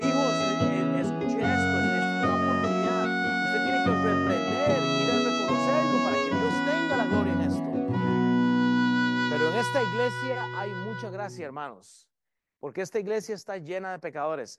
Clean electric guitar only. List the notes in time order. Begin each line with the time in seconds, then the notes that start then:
Already playing: E3 C#4 G#4
0.00 B3
0.21 C#4
0.41 G#4
0.60 B3
0.80 C#4
1.00 B3
1.21 G#4
1.41 A#3
1.62 A#3
1.83 C#4
2.02 F#4
2.23 A#3
2.42 C#4
2.63 A#3
2.84 F#4
3.04 A#3
3.24 A#3
3.45 C#4
3.66 F#4
3.86 A#3
4.07 C#4
4.26 A#3
4.47 F#4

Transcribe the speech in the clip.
Hijos, eh, eh, escuché esto. Est- Esto es una oportunidad. Usted tiene que reprender, ir a reconocerlo para que Dios tenga la gloria en esto. Pero en esta iglesia hay mucha gracia, hermanos, porque esta iglesia está llena de pecadores.